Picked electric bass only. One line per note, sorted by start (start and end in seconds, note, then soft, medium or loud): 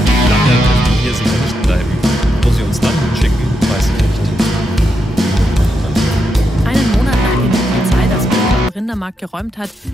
0.07 0.25 B1 medium
0.27 0.45 G#1 medium
0.47 0.83 B1 medium
0.85 0.98 D#1 medium
1.05 1.18 D#1 medium
1.25 1.49 D#1 medium
1.64 1.76 D#1 medium
1.84 1.96 D#1 medium
2.03 2.15 C#2 medium
2.23 2.35 D#1 medium
2.43 2.55 D#1 medium
2.63 2.75 D#1 medium
2.82 2.94 D#1 medium
3.02 3.14 D#1 medium
3.21 3.34 D#1 medium
3.41 3.53 D#1 medium
3.61 3.73 D#1 medium
3.80 3.92 D#1 medium
3.99 4.12 G#1 medium
4.20 4.32 G#1 medium
4.41 4.64 G#1 medium
4.78 4.90 G#1 medium
4.98 5.10 G#1 medium
5.18 5.30 F#2 medium
5.37 5.49 G#1 medium
5.56 5.68 G#1 medium
5.76 5.89 G#1 medium
5.96 6.08 G#1 medium
6.16 6.28 G#1 medium
6.35 6.47 G#1 medium
6.55 6.67 G#1 medium
6.74 6.86 G#1 medium
6.94 7.06 A#1 medium
7.13 7.26 B1 medium
7.34 7.46 B1 medium
7.53 7.77 B1 medium
7.92 8.04 B1 medium
8.12 8.24 B1 medium
8.32 8.44 G#2 medium
8.51 8.63 B1 medium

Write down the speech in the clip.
Lange können wir hier sicher nicht bleiben. Wo sie uns dann hinschicken, weiß ich nicht. Einen Monat nachdem die Polizei das Camp am Rindermarkt geräumt hat,